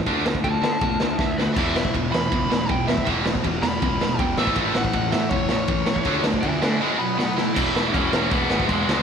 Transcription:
0.06 picked electric bass D2, distorted electric guitar D3 A3 D4, kick, ride
0.25 distorted electric guitar D3 A3, snare
0.35 kick
0.44 picked electric bass D2, distorted electric guitar D3 A3, overdriven electric guitar A5, kick, ride
0.62 picked electric bass D3, distorted electric guitar D3 A3, snare
0.81 picked electric bass B1, distorted electric guitar D3 A3, kick, ride
1.00 picked electric bass D2, distorted electric guitar D3 A3, snare
1.18 picked electric bass D2, distorted electric guitar D3 A3, overdriven electric guitar E5, kick, snare
1.38 distorted electric guitar D3 A3, overdriven electric guitar B4, snare
1.53 picked electric bass E1, overdriven electric guitar E4, kick, crash
1.58 distorted electric guitar E2 B2 E3
1.76 distorted electric guitar E2 B2, snare
1.85 kick
1.94 picked electric bass E1, distorted electric guitar E2 B2, kick, ride
2.12 picked electric bass E2, distorted electric guitar E2 B2, overdriven electric guitar B5, snare
2.32 picked electric bass C#2, distorted electric guitar E2 B2, kick, ride
2.49 picked electric bass E1, distorted electric guitar E2 B2, snare
2.69 picked electric bass E1, distorted electric guitar E2 B2, overdriven electric guitar G5, kick, ride
2.88 distorted electric guitar E2 B2, overdriven electric guitar E5, snare
2.98 kick
3.06 picked electric bass E1, distorted electric guitar E2 B2 E3, kick, ride
3.26 distorted electric guitar E2 B2, snare
3.35 kick
3.44 picked electric bass E1, distorted electric guitar E2 B2, kick, ride
3.62 picked electric bass E2, distorted electric guitar E2 B2, overdriven electric guitar B5, snare
3.82 picked electric bass C#2, distorted electric guitar E2 B2, kick, ride
4.00 picked electric bass E1, distorted electric guitar E2 B2, snare
4.18 picked electric bass E1, distorted electric guitar E2 B2, overdriven electric guitar G5, kick, ride
4.37 picked electric bass A1, distorted electric guitar A2 E3 A3, overdriven electric guitar E5, snare
4.47 kick
4.55 picked electric bass A1, distorted electric guitar A2 E3 A3, kick, ride
4.75 distorted electric guitar A2 E3, overdriven electric guitar F#5, snare
4.85 kick
4.93 picked electric bass A1, distorted electric guitar A2 E3, kick, ride
5.12 distorted electric guitar A2 E3, picked electric bass A2, overdriven electric guitar E5, snare
5.29 picked electric bass F#1, distorted electric guitar A2 E3, overdriven electric guitar C#5, kick, ride
5.49 picked electric bass A1, distorted electric guitar A2 E3, overdriven electric guitar C#5, snare
5.68 picked electric bass A1, distorted electric guitar A2 E3, kick, ride
5.87 distorted electric guitar A2 E3, snare
5.96 kick
6.05 picked electric bass D2, distorted electric guitar D3 A3 D4, kick, ride
6.24 distorted electric guitar D3 A3, snare
6.34 kick
6.41 picked electric bass D2, distorted electric guitar D3 A3, overdriven electric guitar E5 G#5, kick, ride
6.62 distorted electric guitar D3 A3, picked electric bass D3, overdriven electric guitar E5 G#5, snare
6.80 distorted electric guitar B2 F#3 B3, overdriven electric guitar D#5 G#5
6.99 distorted electric guitar B2 F#3, overdriven electric guitar F#5 B5
7.18 distorted electric guitar B2 F#3, overdriven electric guitar F#5 B5, snare
7.38 distorted electric guitar B2 F#3, overdriven electric guitar E4 G#5, snare
7.56 picked electric bass E1, distorted electric guitar E2 B2 E3, kick, crash
7.76 picked electric bass E1, distorted electric guitar E2 B2 E3, snare
7.93 picked electric bass E1, distorted electric guitar E2 B2 E3, overdriven electric guitar C#4, kick, crash
8.12 picked electric bass E1, distorted electric guitar E2 B2 E3, snare
8.30 picked electric bass E1, distorted electric guitar E2 B2 E3, overdriven electric guitar B3, kick, crash
8.50 picked electric bass G#1, distorted electric guitar E2 B2 E3, snare
8.60 kick
8.67 picked electric bass E1, distorted electric guitar E2 B2 E3, overdriven electric guitar G#3, kick, crash
8.88 picked electric bass C#2, distorted electric guitar E2 B2 E3, snare

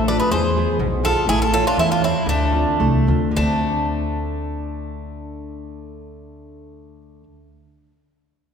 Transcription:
Already playing: upright bass A1, nylon-string guitar A3
0.08 nylon-string guitar D4 F4 A4, bouzouki B4 D5
0.20 bouzouki G#4 B4
0.31 upright bass E2, nylon-string guitar E3, bouzouki G#4 C5
0.56 nylon-string guitar B3 E4 G#4
0.79 upright bass B1, nylon-string guitar B2
1.03 nylon-string guitar B3 E4 G#4, bouzouki F4 A4
1.27 upright bass A1, nylon-string guitar A3, bouzouki E4 G#4
1.42 bouzouki F4 A4
1.52 nylon-string guitar E4 A4 C#5, bouzouki F4 A4
1.67 bouzouki D4 F4
1.77 upright bass E2, nylon-string guitar E3, bouzouki E4
1.81 bouzouki C#4
1.91 bouzouki D4 F4
2.00 nylon-string guitar E4 A4 C#5, bouzouki E4
2.05 bouzouki C4
2.26 upright bass D2, nylon-string guitar D3, bouzouki A3 D4
2.52 nylon-string guitar C4 D4 F4
2.80 upright bass C2, nylon-string guitar A3
3.07 upright bass D2, nylon-string guitar C4 D4 F4
3.31 nylon-string guitar D3
3.36 upright bass D2, nylon-string guitar A3, bouzouki A3 D4
3.41 nylon-string guitar C4

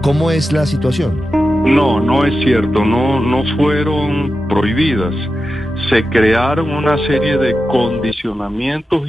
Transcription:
Already playing: sub bass F2, synth drone C3 G3, tine electric piano G4
1.33 tine electric piano D#4
1.65 tine electric piano G4
6.84 tine electric piano A4
7.14 tine electric piano C5

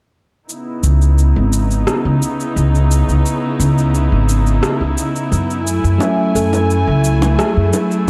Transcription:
0.49 string section C#3 B3 D#4 E4, cabasa
0.83 upright bass C#2, cabasa
1.02 cabasa
1.18 cabasa
1.36 upright bass G#1
1.53 cabasa
1.71 cabasa
1.87 cross-stick, cabasa
2.05 upright bass C#2
2.22 cabasa
2.40 cabasa
2.56 upright bass C#2, cabasa
2.75 cabasa
2.91 cabasa
3.09 upright bass C#2, cabasa
3.26 cabasa
3.60 upright bass C#2, cabasa
3.78 cabasa
3.95 cabasa
4.12 upright bass G#1
4.29 cabasa
4.47 cabasa
4.63 cross-stick, cabasa
4.81 upright bass C#2
4.98 cabasa
5.16 cabasa
5.32 upright bass F#2, cabasa
5.51 cabasa
5.66 string section F#3 A3 G#5, cabasa
5.84 upright bass F#2, cabasa
5.98 fm electric piano F#3 A3 C#4 G#5, kalimba C#4, high bongo, cabasa
6.03 fm electric piano E5
6.35 upright bass F#2, kalimba A4, cabasa
6.53 high bongo, cabasa
6.70 cabasa
6.87 upright bass C#2
7.04 cabasa
7.22 high bongo, cabasa
7.39 kalimba G#4, cross-stick, cabasa
7.57 upright bass F#2
7.73 high bongo, cabasa
7.91 cabasa

